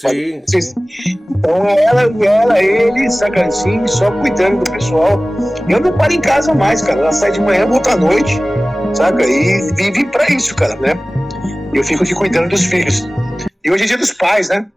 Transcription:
0.48 G#1 G#2 G#3 C#4 C#5
0.66 D#4
0.77 B3
1.06 F#3
1.24 A#4
1.34 G#2
1.54 F#5
1.63 G#3
1.92 C#3
2.09 B4
2.21 G#3
2.50 D#4
2.79 G#3
3.08 B3
3.36 F#3
3.65 G#2
3.94 B2
4.23 G#3
4.52 B3
4.81 B2
5.09 G#2
5.38 B3
5.60 F5
5.67 F#3
5.96 G#2
6.25 G#3
6.54 C#3
6.66 C#5
6.82 G#3
7.11 D#4
7.40 G#3
7.69 B3
7.98 F#3
8.27 G#2
8.56 B2
8.84 G#3
9.13 B3
9.42 B2
9.71 G#1 G#2 A#3 B4 A#5
9.85 G#4
10.00 B3 F#4
10.23 F#5
10.28 F#3 B4
10.43 B4
10.55 G#2 F#4 G#4
10.72 F#4
10.86 G#3
11.01 B4
11.15 C#3 B4
11.29 G#4
11.44 G#3 F#4
11.73 D#4 B4
11.87 B4
12.01 G#3 G#4
12.16 F#4
12.30 B3
12.45 B4
12.59 F#3 B4
12.74 G#4
12.88 G#2 F#4
13.17 B2 B4
13.31 B4

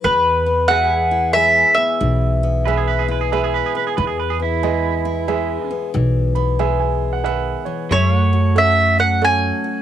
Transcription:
0.04 E2 E3 B4
0.46 B3
0.68 G#3 F#4 G#4 B4 E5 F#5
0.73 G#5
0.96 G#4
1.11 E4
1.33 G#3 G#4 B4 E5
1.74 B3 E5
2.01 B1 E3
2.43 B3
2.65 G#3 G#4 B4 E5
2.77 G#4
2.88 B4
2.99 G#4
3.08 E4 B4
3.21 G#4
3.32 G#3 G#4 B4 E5
3.44 G#4
3.54 B4
3.66 G#4
3.75 B3 B4
3.87 G#4
3.97 E2 E3 B4
4.07 G#4
4.20 B4
4.30 G#4
4.40 B3 E4
4.63 G#3 G#4 B4 D#5
5.05 E4
5.28 G#3 G#4 B4 E5
5.70 B3
5.94 B1 E3
6.35 B3 B5
6.59 G#3 G#4 B4 E5 G#5
6.80 G#5
7.13 F#5
7.24 D#3 G#4 B4 E5 F#5
7.65 E3 C#5
7.91 F#2 F#3 G#3 C#5 E5
8.11 A3
8.18 F#5
8.33 F#4
8.55 C#4 A4 C#5 E5 F#5
8.99 A4 F#5
9.22 C#4 A4 C#5 F#5 G#5
9.64 F#4

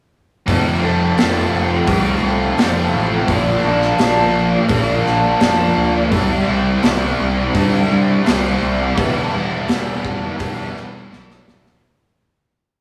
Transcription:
0.47 F1 F2 C3 F3 A3 C4, kick, open hi-hat
0.82 F1 F3 A3 C4
1.16 F1 C3 F3 A3 C4, snare, open hi-hat
1.52 F1
1.87 C2 F2 C3 F3 A3 C4, kick, open hi-hat
2.22 C2
2.58 F1 C3 F3 A3 C4, snare, open hi-hat
2.94 A1
3.28 A#1 A#2 F3 A#3 D4, kick, open hi-hat
3.63 A#1 F3 A#3 D4
3.82 snare
3.98 A#1 A#2 F3 A#3 D4, snare, open hi-hat
4.69 A#1 A#2 F3 A#3 D4, kick, open hi-hat
5.06 A#1, snare
5.40 F1 A#2 F3 A#3 D4, snare, open hi-hat
5.77 D2
6.12 C2 C3 G3 C4 E4, kick, open hi-hat
6.47 C2 G3 C4 E4
6.82 C2 C3 G3 C4 E4, snare, open hi-hat
7.20 C2
7.54 G2 C3 G3 C4 E4, kick, open hi-hat
7.92 G2
8.25 C2 C3 G3 C4 E4, snare, open hi-hat
8.62 C2
8.95 E1 E3 G3 B3 E4, kick, open hi-hat
9.32 E1 G3 B3 E4
9.66 E1 E3 G3 B3 E4, snare, open hi-hat
10.05 kick
10.38 E1 E3 G3 B3 E4, kick, open hi-hat
10.76 E1, snare
11.11 B1 E3 G3 B3 E4, snare
11.30 snare
11.48 B1, snare
11.66 snare

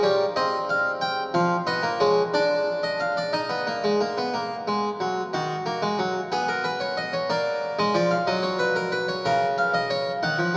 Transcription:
0.03 G3 C#5
0.36 C4 D#5
0.69 F5
1.01 G5
1.34 F3 F5
1.67 B3 D#5
1.83 A#3
2.00 G#3 C#5
2.34 D4 D5
2.83 D#5
3.00 F5
3.17 D5
3.33 D#4 D#5
3.50 B3
3.67 A#3
3.84 G#3
4.01 A#3
4.18 B3
4.34 A#3
4.68 G#3
5.00 F#3
5.33 D#3 F#4
5.66 A#3
5.82 G#3
5.99 F#3
6.32 B3 G#4
6.48 A#4
6.64 B4
6.80 C#5
6.97 D#5
7.13 C#5
7.30 A#3 D5
7.79 G#3 D#5
7.95 F3 D5
8.11 F5
8.27 F#3 D#5
8.43 C#5
8.59 B4
8.76 A#4
8.92 B4
9.08 C#5
9.25 C#3 A#4
9.58 F5
9.74 D#5
9.90 C#5
10.23 D#3 F#5
10.38 F3

